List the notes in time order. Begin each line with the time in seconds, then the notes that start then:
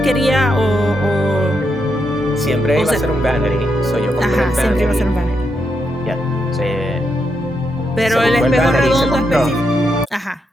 Already playing: G1 G2 D3 G3 A#3 D4 A#4 D5 D6
0.12 D3
0.32 G2 C4 D4 G4 C5
0.77 A#3 A4
0.98 D3
1.18 A3 A4
1.40 D3
1.61 A1 A2 D#3 C4 D4 A4 D6
1.82 D3
2.04 C4 D4
2.25 D3
2.45 D4 F4
2.69 D3
2.89 B1 B2 E4 G#4 B4 B5
3.13 F#3
3.33 D3 D4
3.55 F#3
3.77 B3 C#4
3.99 F#3
4.22 G#3 D4 F#4
4.44 F#3
4.66 B3
4.88 F#3
5.11 D4
5.33 F#3
5.55 F1 F2 A3 C4 F4 C5 A5
5.78 C3
6.01 D#3
6.23 C3
6.44 C4
6.67 C3
6.89 D3 D4
7.11 C3
7.33 C4
7.55 C3
7.78 A#3 D#4
7.99 A#2 C3
8.08 D4
8.12 F4
8.17 F3 F4 A#4 C6
8.21 A#1 C3 D4 F4 C5 D5
8.64 F4 D5
9.08 F4 D5
9.30 D#3 D#5 D#6
9.51 D3 F4 D5 F5 D6
9.95 F4 D5 A5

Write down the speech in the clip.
quería o, o siempre o iba sea- a ser un vanity, so yo compré ajá, el siempre iba a vanity. ser un vanity. yeah, sí, Pero Se el el espejo vanity se redondo específico. Ajá.